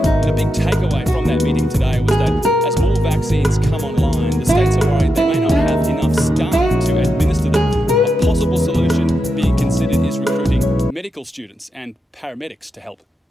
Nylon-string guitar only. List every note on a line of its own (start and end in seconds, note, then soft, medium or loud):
0.06 1.10 D#4 medium
1.08 2.10 F#4 medium
2.11 2.44 G#4 medium
2.45 4.49 A#4 loud
4.49 4.97 F#4 loud
4.97 5.12 E4 loud
5.17 5.51 E4 medium
5.51 6.56 D#4 medium
6.53 7.55 F#4 loud
7.55 7.89 G#4 loud
7.89 10.57 B4 loud